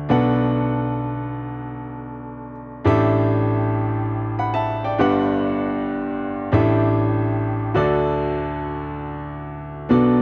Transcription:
grand piano
0.09 B1 B2 D4 A4 B4 F#5
2.84 A1 A2 D4 G4 A4 E5
4.39 F#5 B5
4.54 E5 A5
4.84 D5 G5
4.98 G1 G2 D4 G4 B4 F#5
6.52 A1 A2 D4 G4 A4 E5
7.74 D2 D3 F#4 A4 D5
9.89 B1 B2 B3 D4 F#4 A4 D5

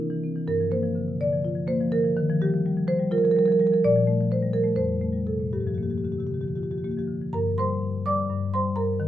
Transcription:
marimba
Already playing: C3 D4
0.10 E3
0.24 C4
0.36 E3
0.47 G2 A#4
0.60 F3
0.71 A#3 C5
0.83 F3
0.95 D3
1.08 C3
1.21 D3 D5
1.33 F3
1.45 F4
1.55 F3
1.67 A#3 C5
1.81 F3
1.92 D3 A#4
2.04 F3
2.17 D#3
2.30 F3
2.42 G3 G4
2.54 F3
2.66 G3
2.77 F3
2.88 F3 C5
2.99 G3
3.11 F4 A#4
3.18 A#4
3.24 F3 A#4
3.31 A#4
3.36 G3 A#4
3.46 F3 A#4
3.52 A#4
3.60 G3 A#4
3.67 A#4
3.72 F3 A#4
3.84 A#2 D5
3.96 F3
4.07 A3
4.21 F3
4.31 A3 C5
4.42 G3
4.53 F3 A#4
4.64 A3
4.76 F2 C5
4.89 G3
5.01 A3
5.13 G3
5.26 C3 A4
5.40 A#2
5.53 G2 G4
5.61 G4
5.66 F3 G4
5.74 A#3 G4
5.83 G4
5.90 F3 G4
5.98 G4
6.04 D3 G4
6.12 G4
6.18 C3 G4
6.27 G4
6.31 D3 G4
6.41 F3 G4
6.48 G4
6.56 F4 G4
6.63 G4
6.71 F3 G4
6.78 G4
6.84 A#3 G4
6.91 G4
6.97 F3 G4
7.08 D3
7.22 F3
7.33 G2 A#4 A#5
7.58 G3 C5 C6
7.82 G2
8.06 G3 D5 D6
8.29 G2
8.54 G3 C5 C6
8.76 G2 A#4 A#5
9.00 D#3

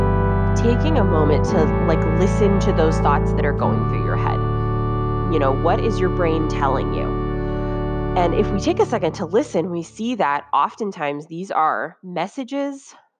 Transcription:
pipe organ
Already playing: G1 G2 E3 G3 B3 E4 G4 B4
0.98 B4
1.47 A1 A2 E3 G3 A3 G4 A4 C#5
3.59 D1 D2 A2 F#3 A3 D4 F#4 D5

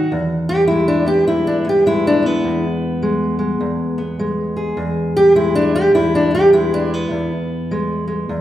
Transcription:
steel-string acoustic guitar
Already playing: F#4
0.12 E2
0.49 G4
0.68 G#3 E4
0.88 D4
1.06 B3 G4
1.28 E2 E4
1.47 D4
1.65 B3
1.69 G4
1.86 G#3 E4
2.07 D4
2.23 B3
2.44 E2
3.02 G#3
3.39 G#3
3.61 E2
3.98 B3
4.19 G#3
4.57 G#4
4.77 E2
5.17 G4
5.35 G#3 E4
5.55 D4
5.75 G4
5.94 E2 E4
6.15 D4
6.31 B3 G4
6.53 G#3 E4
6.74 D4
6.93 B3
7.11 E2
7.71 G#3
8.08 G#3
8.29 E2

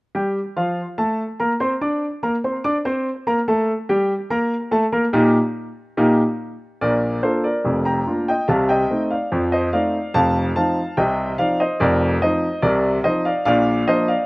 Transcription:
grand piano
0.15 G3 G4 G5
0.56 F3 F4 F5
0.98 A3 A4 A5
1.40 A#3 A#4 A#5
1.60 C4 C5 C6
1.81 D4 D5 D6
2.23 A#3 A#4 A#5
2.44 C4 C5 C6
2.64 D4 D5 D6
2.85 C4 C5 C6
3.27 A#3 A#4 A#5
3.48 A3 A4 A5
3.89 G3 G4 G5
4.30 A#3 A#4 A#5
4.71 A3 A4 A5
4.92 A#3 A#4 A#5
5.13 A#2 A#3 D#4 G4
5.97 A#2 A#3 D#4 G4
6.81 A#1 A#2 A#4 D5
7.23 A#3 D4 F4 A4 C5
7.44 A#4 D5
7.65 F1 F2
7.85 G5 A#5
8.07 A#3 D4 F4
8.28 D#5 G5
8.48 C2 C3 F5 A5
8.69 D#5 G5
8.90 A3 C4 D#4
9.11 D5 F5
9.32 F2 F3
9.52 C5 D#5
9.73 A3 C4 D#4 D5 F5
10.14 F1 F2 F5 A5
10.56 F3 C4 D#4 F5 A5
10.97 C2 C3 D#5 G5
11.38 F3 C4 D#4 D5 F5
11.60 C5 D#5
11.80 F1 F2 A#4 D5
12.22 F3 C4 D#4 C5 D#5
12.62 C2 C3 A#4 D5
13.04 F3 C4 D#4 C5 D#5
13.25 D5 F5
13.45 A#1 A#2 D5 F5
13.88 F3 A#3 D4 C5 D#5
14.08 D5 F5

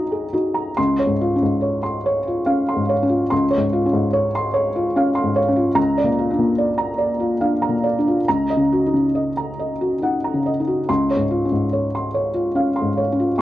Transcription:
felt piano
Already playing: C#2 D#4 F#4 C#5 D#5 A#5
0.12 G#4
0.33 D#4 F#4
0.54 A#5
0.77 C#2 C6
0.99 C#5
1.07 G#2
1.21 F4
1.36 C#4
1.43 G#2
1.62 C#5
1.83 C6
2.06 C#5
2.27 F4
2.46 C#4 F5
2.68 C6
2.76 G#2
2.89 C#5
3.03 C#4
3.09 F4
3.30 C#2 C6
3.51 C#5
3.58 G#2
3.73 F4
3.86 C#4
3.93 G#2
4.13 C#5
4.35 C6
4.54 C#5
4.76 F4
4.96 C#4 F5
5.15 C6
5.24 G#2
5.36 C#5
5.48 C#4
5.56 F4
5.75 C#2 A#5
5.97 D5
6.04 A#2
6.18 F4
6.30 D4
6.38 A#2
6.58 D5
6.78 A#5
6.98 D5
7.20 F4
7.41 D4 F5
7.62 A#5
7.69 A#2
7.84 D5
7.99 D4
8.08 F4
8.28 C#2 A#5
8.50 D#5
8.57 C#3
8.73 F#4
8.87 D#4
8.94 C#3
9.15 D#5
9.37 A#5
9.59 D#5
9.81 F#4
10.02 D#4 F#5
10.24 A#5
10.34 C#3
10.46 D#5
10.60 D#4
10.67 F#4
10.89 C#2 C6
11.10 C#5
11.16 G#2
11.30 F4
11.45 C#4
11.52 G#2
11.73 C#5
11.95 C6
12.14 C#5
12.34 F4
12.55 C#4 F5
12.76 C6
12.81 G#2
12.97 C#5
13.12 C#4
13.20 F4

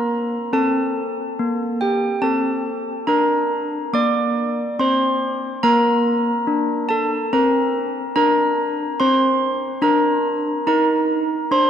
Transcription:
handbells
Already playing: A#3 A#4 A#5
0.53 C4 A4 A5
1.39 A#3
1.81 G4 G5
2.22 C4 A4 A5
3.07 D4 A#4 A#5
3.94 A#3 D5 D6
4.79 C4 C5 C6
5.63 A#3 A#4 A#5
6.47 D4
6.89 A4 A5
7.33 C4 A#4 A#5
8.16 D4 A#4 A#5
9.00 C4 C5 C6
9.82 D4 A#4 A#5
10.67 D#4 A#4 A#5
11.51 D4 C5 C6

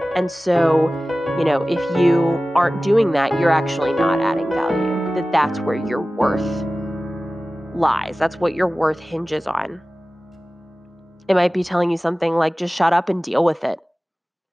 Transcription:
grand piano
0.01 B4
0.11 C#5
0.55 C#3 C#4 E4 G#4
0.92 C#4
1.09 B4
1.26 C#3 C#5
1.61 C#4
1.76 B4
1.95 C#3 C#4 F#4 A4
2.30 C#4
2.63 C#3
3.00 C#4
3.31 C#3 C#4 E4 G#4
3.66 C#4
3.82 B4
3.97 E3 C#4 E4 C#5
4.34 E4
4.51 B4
4.69 F#3 D#4 A4
5.06 F#4
5.42 G#2 C4 D#4
5.84 G#3
6.20 C#2 G#2 E3 G#3 C#4 E4 C#5

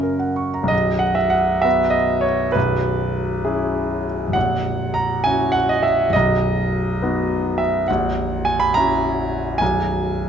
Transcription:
grand piano
Already playing: F#2 C#3
0.03 A#4
0.19 F#5
0.36 C#6
0.54 A#5
0.63 B1
0.68 B0 D#5
0.99 F#5
1.15 E5
1.30 F#5
1.62 B3 F#4 B4 E5
1.90 D#5
2.21 C#5
2.52 B0 B1 B4
3.45 C#4 E4 G#4
4.28 A#0
4.33 A#1 F#5
4.94 A#5
5.24 C#4 E4 F#4 G#5
5.52 F#5
5.69 D#5
5.83 E5
6.09 B0
6.13 B1 D#5
7.02 B3 D#4 F#4
7.58 E5
7.88 A#0 A#1 F#5
8.45 G#5
8.60 B5
8.74 C#4 E4 F#4 A#5
9.58 B0 B1 G#5

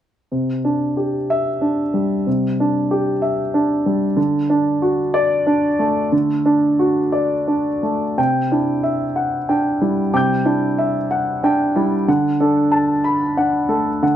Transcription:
grand piano
0.32 C3
0.65 D4
0.97 G4
1.30 E5
1.61 D4
1.94 G3
2.27 C3
2.60 D4
2.91 G4
3.22 E5
3.54 D4
3.86 G3
4.16 D3
4.50 D4
4.82 F#4
5.14 D5
5.47 D4
5.79 A3
6.12 D3
6.46 D4
6.79 F#4
7.12 D5
7.48 D4
7.83 A3
8.18 C3 G5
8.52 D4 E4
8.83 E5
9.16 F#5
9.49 D4 G5
9.81 G3 E4
10.14 C3 G5 D6 G6
10.45 D4 E4
10.78 E5
11.11 F#5
11.43 D4 G5
11.76 G3 E4
12.08 D3 F#5
12.40 D4 A4
12.72 A5
13.04 B5
13.37 D4 F#5
13.69 A3 A4
14.02 D3 F#5

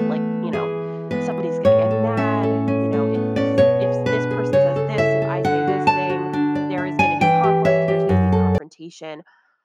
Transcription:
nylon-string guitar
Already playing: E3 A3 B3 B4
0.53 E3 G#4
1.11 G#3 B3 B4
1.65 A2 C#5
1.91 A4
2.17 C#4 E5
2.43 A4
2.68 C#4
2.93 A3
3.15 B3
3.36 C#4 D5
3.58 B2 C#5
3.81 G#4
4.06 D4 B4
4.31 G#4
4.53 C#3 C#5
4.76 A4
4.98 E4 E5
5.22 A4
5.45 D3 F#5
5.67 F#4
5.87 D5 A5
6.10 F#4
6.33 D4
6.55 D5
6.78 E5
6.99 D5 G#5
7.21 E3 G5
7.43 G4
7.65 C#5 E5
7.88 G4
8.09 F#2
8.32 A4
8.55 D5

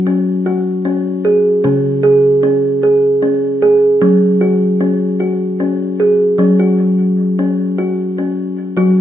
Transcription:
kalimba
Already playing: F#3
0.07 C#4
0.46 F#4
0.85 C#4
1.25 G#4
1.64 C#3 C#4
2.03 G#4
2.43 C#4
2.83 G#4
3.22 C#4
3.62 G#4
4.02 F#3 C#4
4.41 F#4
4.81 C#4
5.20 F#4
5.60 C#4
6.00 G#4
6.38 F#3 C#4
6.60 F#4
7.39 C#4
7.78 F#4
8.18 C#4
8.77 F#3 F#4

